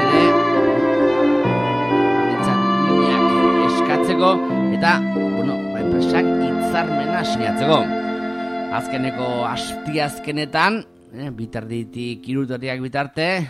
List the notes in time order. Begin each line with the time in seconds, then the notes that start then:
Already playing: A#1 G4 D5
0.10 D4 F4 G4
0.55 D4 E4 F4 G4 C5
0.99 D4 F4 G4
1.44 B1 D4 B4
1.90 D4 F4 G4
2.37 C2 F4 D5
2.87 C4 F4 A4
3.36 C4 F4 A4
3.90 C4 F4 A4 C5
4.49 C2 E4 E5
5.14 D4 G4 A#4
5.78 F2 A3 F5
5.85 F3
5.92 C4
5.99 F4
6.07 A4
6.14 F5